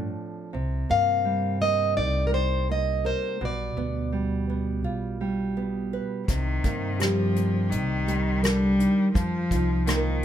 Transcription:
Already playing: G2 A2 F3 C4 D4 A4
0.53 C2 C3
0.89 G2 A#3 F5
1.25 G3
1.61 A#3 D#5
1.97 C2 D#4 D5
2.27 A#4
2.32 G3 C5
2.69 A#3 D#5
3.05 A#4 C5
3.41 B1 B2
3.45 D5
3.77 D2 B3
4.12 G3
4.50 B3
4.84 B1 F4
5.21 G3
5.57 B3
5.93 B4
6.28 C2 C3 D#3, kick, closed hi-hat
6.64 G2 A#3, kick, closed hi-hat
7.00 F3 G3 G4, cross-stick, closed hi-hat
7.36 A#3, closed hi-hat
7.70 C2 D#3, closed hi-hat
8.08 G3, closed hi-hat
8.42 D3 G3 A#4, cross-stick, closed hi-hat
8.79 D#3, closed hi-hat
9.14 F2 F3, kick, closed hi-hat
9.51 C2 D#4 F4, kick, closed hi-hat
9.86 D#3 A#3, cross-stick, closed hi-hat
9.96 A#4

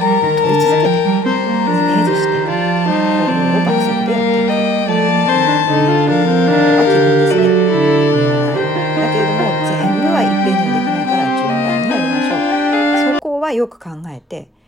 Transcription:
0.01 G3 A#4 A#5
0.23 D#3
0.43 D3 A5
0.64 D#3
0.85 F3 G5
1.05 G3
1.25 G3 C4 C5 A#5
1.46 A#3
1.67 F3 D4 A#4
2.07 D#3 G4 C5
2.47 F3 F4 D5 A5
2.88 G3 D#4 C5
3.27 F3 C4 D5
3.67 G3 A#3 A#4 G5
3.88 G4
4.08 A#4 F5
4.47 D#5 G5
4.88 F3 A3 D5 A5
5.08 A#3
5.28 D#3 C4 C5
5.48 D4
5.67 D3 D#4 A4
5.88 F4
6.08 F3 D4 A#4 F5
6.28 C4
6.47 D#3 D4
6.88 D3 G4
7.30 F#3 F#4 A4 D5
7.38 E5
7.44 D5
7.71 D3 E4
8.13 C3 D4
8.55 D#3 G4 C5 G5
8.75 F4
8.96 D#4
9.17 G4
9.38 F4
9.60 D#4
9.80 G3 D4 G4 G5
10.44 C4
10.65 B3
10.87 D4
11.07 C4 G4 G5
11.29 C5
11.48 A#3 D#5
11.69 F4
11.90 C4 D#4 G#5
12.10 D4
12.29 D4 F4 G5
12.52 G4
12.72 G#4 F5
12.93 G4
13.13 F4 D5

